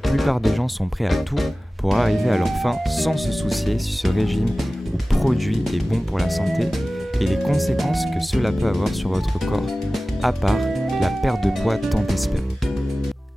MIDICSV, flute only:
0, 0, Header, 1, 2, 480
1, 0, Start_track
1, 0, Tempo, 535236
1, 1714, Time_signature, 4, 2, 24, 8
1, 11762, End_track
2, 0, Start_track
2, 0, Title_t, "Flute"
2, 0, Program_c, 0, 73
2, 1741, Note_on_c, 0, 75, 82
2, 2095, Note_on_c, 0, 79, 98
2, 2109, Note_off_c, 0, 75, 0
2, 2438, Note_on_c, 0, 77, 81
2, 2452, Note_off_c, 0, 79, 0
2, 2682, Note_on_c, 0, 75, 83
2, 2695, Note_off_c, 0, 77, 0
2, 2917, Note_on_c, 0, 74, 71
2, 2931, Note_off_c, 0, 75, 0
2, 3394, Note_off_c, 0, 74, 0
2, 5567, Note_on_c, 0, 76, 84
2, 5928, Note_on_c, 0, 73, 73
2, 5941, Note_off_c, 0, 76, 0
2, 6034, Note_off_c, 0, 73, 0
2, 6039, Note_on_c, 0, 71, 81
2, 6513, Note_on_c, 0, 73, 90
2, 6526, Note_off_c, 0, 71, 0
2, 6995, Note_on_c, 0, 78, 88
2, 7009, Note_off_c, 0, 73, 0
2, 7363, Note_off_c, 0, 78, 0
2, 9405, Note_on_c, 0, 76, 89
2, 9762, Note_on_c, 0, 79, 100
2, 9776, Note_off_c, 0, 76, 0
2, 10121, Note_on_c, 0, 78, 87
2, 10134, Note_off_c, 0, 79, 0
2, 10366, Note_on_c, 0, 76, 82
2, 10380, Note_off_c, 0, 78, 0
2, 10596, Note_off_c, 0, 76, 0
2, 10602, Note_on_c, 0, 74, 74
2, 11049, Note_off_c, 0, 74, 0
2, 11762, End_track
0, 0, End_of_file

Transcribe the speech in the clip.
plupart des gens sont prêts à tout pour arriver à leur fin sans se soucier si ce régime ou produit est bon pour la santé et les conséquences que cela peut avoir sur votre corps, à part la perte de poids tant espérée.